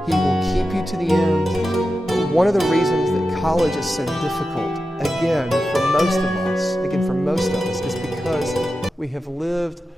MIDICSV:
0, 0, Header, 1, 4, 480
1, 0, Start_track
1, 0, Key_signature, 2, "minor"
1, 0, Tempo, 993377
1, 43, Time_signature, 2, 2, 24, 8
1, 1965, Tempo, 969305
1, 2445, Tempo, 933126
1, 3885, Tempo, 986842
1, 4397, End_track
2, 0, Start_track
2, 0, Title_t, "Twelve-string acoustic guitar"
2, 0, Program_c, 0, 25
2, 0, Note_on_c, 0, 68, 78
2, 56, Note_on_c, 0, 66, 90
2, 67, Note_off_c, 0, 68, 0
2, 528, Note_on_c, 0, 70, 74
2, 537, Note_off_c, 0, 66, 0
2, 692, Note_off_c, 0, 70, 0
2, 706, Note_on_c, 0, 71, 68
2, 745, Note_off_c, 0, 71, 0
2, 747, Note_on_c, 0, 70, 62
2, 790, Note_off_c, 0, 70, 0
2, 794, Note_on_c, 0, 67, 74
2, 837, Note_off_c, 0, 67, 0
2, 840, Note_on_c, 0, 70, 71
2, 882, Note_off_c, 0, 70, 0
2, 1008, Note_on_c, 0, 69, 94
2, 1074, Note_off_c, 0, 69, 0
2, 1257, Note_on_c, 0, 69, 98
2, 1710, Note_off_c, 0, 69, 0
2, 1734, Note_on_c, 0, 71, 79
2, 1951, Note_off_c, 0, 71, 0
2, 1969, Note_on_c, 0, 67, 90
2, 2450, Note_off_c, 0, 67, 0
2, 2452, Note_on_c, 0, 76, 102
2, 2688, Note_off_c, 0, 76, 0
2, 2691, Note_on_c, 0, 73, 90
2, 2801, Note_off_c, 0, 73, 0
2, 2813, Note_on_c, 0, 74, 94
2, 2921, Note_off_c, 0, 74, 0
2, 2936, Note_on_c, 0, 73, 105
2, 3625, Note_off_c, 0, 73, 0
2, 3648, Note_on_c, 0, 71, 88
2, 3679, Note_off_c, 0, 71, 0
2, 3692, Note_on_c, 0, 71, 63
2, 3720, Note_off_c, 0, 71, 0
2, 3733, Note_on_c, 0, 71, 66
2, 3759, Note_off_c, 0, 71, 0
2, 3768, Note_on_c, 0, 71, 64
2, 3788, Note_off_c, 0, 71, 0
2, 3794, Note_on_c, 0, 71, 62
2, 3826, Note_off_c, 0, 71, 0
2, 3840, Note_on_c, 0, 71, 46
2, 3868, Note_off_c, 0, 71, 0
2, 3881, Note_on_c, 0, 71, 58
2, 3906, Note_off_c, 0, 71, 0
2, 3913, Note_on_c, 0, 71, 52
2, 3939, Note_off_c, 0, 71, 0
2, 3944, Note_on_c, 0, 71, 65
2, 3973, Note_off_c, 0, 71, 0
2, 3983, Note_on_c, 0, 71, 55
2, 4011, Note_off_c, 0, 71, 0
2, 4023, Note_on_c, 0, 71, 49
2, 4042, Note_off_c, 0, 71, 0
2, 4048, Note_on_c, 0, 71, 45
2, 4079, Note_off_c, 0, 71, 0
2, 4091, Note_on_c, 0, 71, 60
2, 4117, Note_off_c, 0, 71, 0
2, 4123, Note_on_c, 0, 71, 51
2, 4154, Note_off_c, 0, 71, 0
2, 4167, Note_on_c, 0, 71, 68
2, 4194, Note_off_c, 0, 71, 0
2, 4199, Note_on_c, 0, 71, 57
2, 4229, Note_off_c, 0, 71, 0
2, 4236, Note_on_c, 0, 71, 75
2, 4266, Note_off_c, 0, 71, 0
2, 4274, Note_on_c, 0, 71, 60
2, 4304, Note_off_c, 0, 71, 0
2, 4372, Note_on_c, 0, 74, 82
2, 4397, Note_off_c, 0, 74, 0
2, 4397, End_track
3, 0, Start_track
3, 0, Title_t, "Twelve-string acoustic guitar"
3, 0, Program_c, 1, 25
3, 49, Note_on_c, 1, 61, 63
3, 500, Note_off_c, 1, 61, 0
3, 533, Note_on_c, 1, 66, 66
3, 695, Note_off_c, 1, 66, 0
3, 706, Note_on_c, 1, 67, 62
3, 742, Note_off_c, 1, 67, 0
3, 743, Note_on_c, 1, 66, 62
3, 785, Note_off_c, 1, 66, 0
3, 790, Note_on_c, 1, 64, 57
3, 823, Note_off_c, 1, 64, 0
3, 825, Note_on_c, 1, 66, 64
3, 871, Note_off_c, 1, 66, 0
3, 1005, Note_on_c, 1, 66, 59
3, 1071, Note_off_c, 1, 66, 0
3, 1252, Note_on_c, 1, 66, 75
3, 1708, Note_off_c, 1, 66, 0
3, 1730, Note_on_c, 1, 67, 78
3, 1949, Note_off_c, 1, 67, 0
3, 1965, Note_on_c, 1, 64, 66
3, 2425, Note_off_c, 1, 64, 0
3, 2447, Note_on_c, 1, 71, 80
3, 2671, Note_off_c, 1, 71, 0
3, 2688, Note_on_c, 1, 69, 80
3, 2799, Note_off_c, 1, 69, 0
3, 2813, Note_on_c, 1, 71, 71
3, 2921, Note_off_c, 1, 71, 0
3, 2931, Note_on_c, 1, 66, 79
3, 3623, Note_off_c, 1, 66, 0
3, 3653, Note_on_c, 1, 67, 76
3, 3680, Note_off_c, 1, 67, 0
3, 3686, Note_on_c, 1, 67, 52
3, 3711, Note_off_c, 1, 67, 0
3, 3717, Note_on_c, 1, 67, 58
3, 3747, Note_off_c, 1, 67, 0
3, 3753, Note_on_c, 1, 67, 52
3, 3787, Note_off_c, 1, 67, 0
3, 3798, Note_on_c, 1, 67, 48
3, 3828, Note_off_c, 1, 67, 0
3, 3839, Note_on_c, 1, 67, 51
3, 3867, Note_off_c, 1, 67, 0
3, 3875, Note_on_c, 1, 67, 53
3, 3903, Note_off_c, 1, 67, 0
3, 3915, Note_on_c, 1, 67, 34
3, 3937, Note_off_c, 1, 67, 0
3, 3942, Note_on_c, 1, 67, 43
3, 3972, Note_off_c, 1, 67, 0
3, 3984, Note_on_c, 1, 67, 40
3, 4011, Note_off_c, 1, 67, 0
3, 4018, Note_on_c, 1, 67, 49
3, 4041, Note_off_c, 1, 67, 0
3, 4047, Note_on_c, 1, 67, 39
3, 4077, Note_off_c, 1, 67, 0
3, 4083, Note_on_c, 1, 67, 51
3, 4115, Note_off_c, 1, 67, 0
3, 4120, Note_on_c, 1, 67, 44
3, 4152, Note_off_c, 1, 67, 0
3, 4166, Note_on_c, 1, 67, 52
3, 4190, Note_off_c, 1, 67, 0
3, 4196, Note_on_c, 1, 67, 46
3, 4227, Note_off_c, 1, 67, 0
3, 4235, Note_on_c, 1, 67, 58
3, 4262, Note_off_c, 1, 67, 0
3, 4267, Note_on_c, 1, 67, 55
3, 4300, Note_off_c, 1, 67, 0
3, 4366, Note_on_c, 1, 71, 75
3, 4397, Note_off_c, 1, 71, 0
3, 4397, End_track
4, 0, Start_track
4, 0, Title_t, "Nylon-string guitar"
4, 0, Program_c, 2, 24
4, 47, Note_on_c, 2, 42, 73
4, 282, Note_on_c, 2, 54, 46
4, 284, Note_on_c, 2, 59, 44
4, 287, Note_on_c, 2, 64, 51
4, 471, Note_off_c, 2, 54, 0
4, 471, Note_off_c, 2, 59, 0
4, 474, Note_off_c, 2, 64, 0
4, 504, Note_off_c, 2, 42, 0
4, 515, Note_on_c, 2, 42, 64
4, 756, Note_on_c, 2, 54, 49
4, 758, Note_on_c, 2, 58, 45
4, 761, Note_on_c, 2, 64, 53
4, 953, Note_off_c, 2, 54, 0
4, 954, Note_off_c, 2, 58, 0
4, 955, Note_off_c, 2, 64, 0
4, 987, Note_off_c, 2, 42, 0
4, 1006, Note_on_c, 2, 47, 71
4, 1243, Note_on_c, 2, 57, 49
4, 1244, Note_on_c, 2, 62, 55
4, 1247, Note_on_c, 2, 59, 44
4, 1474, Note_off_c, 2, 47, 0
4, 1480, Note_on_c, 2, 42, 60
4, 1626, Note_off_c, 2, 57, 0
4, 1628, Note_off_c, 2, 62, 0
4, 1629, Note_off_c, 2, 59, 0
4, 1722, Note_on_c, 2, 57, 53
4, 1726, Note_on_c, 2, 62, 57
4, 1727, Note_on_c, 2, 59, 49
4, 1914, Note_off_c, 2, 57, 0
4, 1916, Note_off_c, 2, 59, 0
4, 1916, Note_off_c, 2, 62, 0
4, 1945, Note_off_c, 2, 42, 0
4, 1963, Note_on_c, 2, 52, 70
4, 2211, Note_on_c, 2, 64, 53
4, 2214, Note_on_c, 2, 67, 61
4, 2214, Note_on_c, 2, 78, 52
4, 2429, Note_off_c, 2, 52, 0
4, 2445, Note_on_c, 2, 47, 71
4, 2593, Note_off_c, 2, 64, 0
4, 2593, Note_off_c, 2, 78, 0
4, 2594, Note_off_c, 2, 67, 0
4, 2695, Note_on_c, 2, 66, 47
4, 2696, Note_on_c, 2, 64, 61
4, 2697, Note_on_c, 2, 67, 59
4, 2883, Note_off_c, 2, 64, 0
4, 2884, Note_off_c, 2, 66, 0
4, 2885, Note_off_c, 2, 67, 0
4, 2913, Note_off_c, 2, 47, 0
4, 2932, Note_on_c, 2, 54, 72
4, 3173, Note_on_c, 2, 61, 55
4, 3175, Note_on_c, 2, 66, 52
4, 3177, Note_on_c, 2, 71, 65
4, 3360, Note_off_c, 2, 61, 0
4, 3361, Note_off_c, 2, 66, 0
4, 3361, Note_off_c, 2, 71, 0
4, 3390, Note_off_c, 2, 54, 0
4, 3406, Note_on_c, 2, 54, 68
4, 3637, Note_on_c, 2, 61, 53
4, 3639, Note_on_c, 2, 66, 52
4, 3641, Note_on_c, 2, 70, 57
4, 3833, Note_off_c, 2, 61, 0
4, 3834, Note_off_c, 2, 66, 0
4, 3836, Note_off_c, 2, 70, 0
4, 3872, Note_off_c, 2, 54, 0
4, 3881, Note_on_c, 2, 47, 63
4, 4122, Note_on_c, 2, 59, 53
4, 4124, Note_on_c, 2, 69, 55
4, 4125, Note_on_c, 2, 62, 46
4, 4347, Note_off_c, 2, 47, 0
4, 4363, Note_on_c, 2, 42, 53
4, 4397, Note_off_c, 2, 42, 0
4, 4397, Note_off_c, 2, 59, 0
4, 4397, Note_off_c, 2, 62, 0
4, 4397, Note_off_c, 2, 69, 0
4, 4397, End_track
0, 0, End_of_file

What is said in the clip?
He will keep you to the end. But one of the reasons that college is so difficult, again, for most of us, again, for most of us, is because we have lived